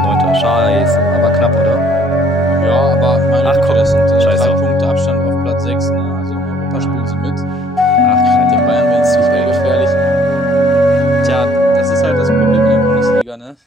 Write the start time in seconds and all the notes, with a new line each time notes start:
Already playing: F#2 C#3
0.05 G#5
0.15 F#5
0.26 E5
0.41 D5
1.52 C#5
1.76 E5
2.09 D5
2.62 C#5
7.31 F#2 C#3
7.77 F#5
7.98 B3
8.58 D5
9.59 C#5
12.01 B4
12.29 A3
12.46 C#5
12.82 B4